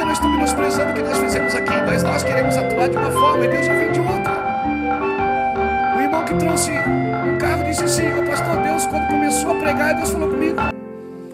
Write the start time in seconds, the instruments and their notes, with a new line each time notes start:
Already playing: balafon G4
0.01 upright bass D2, recorder B5, calabash click
0.11 calabash click
0.20 upright bass D2, balafon D4, recorder B5, calabash thump
0.30 calabash click
0.37 balafon B4, recorder G5
0.48 calabash click
0.56 upright bass G1, balafon G4, recorder F5, calabash click
0.66 calabash click
0.74 upright bass G1, recorder E5, calabash thump, calabash click
0.95 balafon A4, recorder D5
1.03 calabash click
1.12 upright bass D2, balafon G4, recorder F5, calabash click
1.30 upright bass G1, balafon D5, recorder E5, calabash thump
1.40 calabash click
1.49 balafon G4, calabash click
1.59 calabash click
1.67 upright bass G1, recorder D5, calabash click
1.77 calabash click
1.86 upright bass F1, balafon F3 E5, recorder C5, calabash thump
1.96 balafon D5
2.04 balafon E5, recorder F5, calabash click
2.15 balafon D5
2.23 upright bass C2, balafon C5, recorder E5
2.32 balafon B4, calabash click
2.41 upright bass C2, balafon C4 D5, recorder F5, calabash thump, calabash click
2.51 balafon C5
2.60 balafon B4, calabash click
2.70 balafon A4
2.77 upright bass F1, balafon F4 C5, calabash click
2.88 balafon B4
2.96 upright bass F1, balafon A4, recorder A5, calabash thump, calabash click
3.05 balafon B4
3.14 balafon G4, recorder C6, calabash thump
3.24 balafon A4
3.32 upright bass C2, balafon F4 B4, recorder D5, calabash thump
3.43 balafon C5
3.50 upright bass F1, balafon E4, recorder E5, calabash thump
3.61 balafon F4
3.70 balafon F4 G4, calabash click
3.80 balafon A4
3.88 upright bass C2, balafon F4, recorder F5, calabash click
3.99 balafon E4
4.07 upright bass G1, balafon G3 G4, recorder A5, calabash thump
4.12 recorder G5
4.26 balafon G4, calabash click
4.44 upright bass D2, recorder G5, calabash click
4.55 calabash click
4.63 upright bass D2, balafon D4, calabash thump
4.73 calabash click
4.82 balafon B4
4.91 calabash click
5.00 upright bass G1, balafon G4, recorder A5, calabash click
5.10 calabash click
5.18 upright bass G1, balafon G4, recorder G5, calabash thump, calabash click
5.37 balafon E5
5.47 calabash click
5.55 upright bass D2, balafon G4, recorder G5, calabash click
5.74 upright bass G1, calabash thump
5.84 calabash click
5.92 balafon G4, calabash click
6.03 calabash click
6.12 upright bass G1, recorder F5, calabash click
6.22 calabash click
6.29 upright bass F1, balafon F3 F4, calabash thump
6.49 balafon F4, calabash click
6.67 upright bass C2, recorder E5, calabash click
6.76 calabash click
6.85 upright bass C2, balafon C4 F4, recorder F5, calabash thump
6.96 calabash click
7.04 balafon A4
7.13 calabash click
7.22 upright bass F1, balafon F4, recorder E5, calabash click
7.33 calabash click
7.41 upright bass F1, balafon F4, recorder F5, calabash thump, calabash click
7.59 balafon D5
7.69 calabash click
7.78 upright bass C2, balafon F4, recorder D5, calabash click
7.96 upright bass F1, balafon F4, recorder E5, calabash thump
8.06 recorder E5, calabash click
8.14 balafon F4, calabash click
8.23 recorder E5, calabash click
8.34 upright bass C2, recorder F5, calabash click
8.52 upright bass G1, balafon G3 G4, recorder G5, calabash thump
8.71 balafon G4, calabash click
8.90 upright bass D2, recorder G5, calabash click
8.99 calabash click
9.09 upright bass D2, balafon D4 G4, calabash thump
9.18 calabash click
9.29 balafon B4
9.37 calabash click
9.46 upright bass G1, balafon G4, recorder A5, calabash click
9.55 calabash click
9.65 upright bass G1, recorder G5, calabash thump, calabash click
9.84 balafon E5
9.92 calabash click
10.02 upright bass D2, balafon G4, calabash click
10.21 upright bass G1, balafon G4, calabash thump
10.31 calabash click
10.39 balafon G4, calabash click
10.49 calabash click
10.58 upright bass D2, recorder A5, calabash click
10.67 calabash click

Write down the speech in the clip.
eu não estou menosprezando o que nós fizemos aqui, mas nós queremos atuar de uma forma e Deus já vem de outra. O irmão que trouxe um carro disse assim: Ó oh, pastor, Deus, quando começou a pregar, Deus falou comigo.